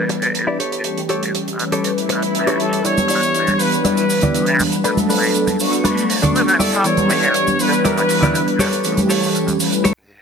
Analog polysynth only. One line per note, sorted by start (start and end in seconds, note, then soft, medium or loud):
0.00 0.58 E3 medium
0.00 0.58 G3 medium
0.00 0.58 B3 medium
0.00 0.59 D4 medium
0.00 0.59 B4 medium
0.84 1.56 E3 medium
0.84 1.57 G3 medium
0.84 1.57 A3 medium
0.84 1.57 C#4 medium
0.84 1.57 G4 medium
1.59 2.81 E3 medium
1.59 2.82 G3 medium
1.59 2.82 A3 medium
1.59 2.82 C#4 medium
1.59 2.82 B4 medium
2.84 3.56 E3 medium
2.84 3.57 G3 medium
2.84 3.57 B3 medium
2.84 3.57 D4 medium
2.84 3.57 G4 medium
3.59 4.81 E3 medium
3.59 4.82 G3 medium
3.59 4.82 B3 medium
3.59 4.82 D4 medium
3.59 4.82 B4 medium
4.84 5.56 F#3 medium
4.84 5.57 A3 medium
4.84 5.57 B3 medium
4.84 5.57 D4 medium
4.84 5.57 A4 medium
5.59 6.58 F#3 medium
5.59 6.58 A3 medium
5.59 6.58 B3 medium
5.59 6.59 D4 medium
5.59 6.59 C#6 medium
6.84 7.56 E3 medium
6.84 7.57 G3 medium
6.84 7.57 B3 medium
6.84 7.57 D4 medium
6.84 7.57 G4 medium
7.59 8.58 E3 medium
7.59 8.58 G3 medium
7.59 8.58 B3 medium
7.59 8.59 D4 medium
7.59 8.59 B4 medium
8.84 9.56 E3 medium
8.84 9.57 G3 medium
8.84 9.57 A3 medium
8.84 9.57 C#4 medium
8.84 9.57 G4 medium
9.59 9.93 E3 medium
9.59 9.93 G3 medium
9.59 9.93 A3 medium
9.59 9.93 C#4 medium
9.59 9.93 B4 medium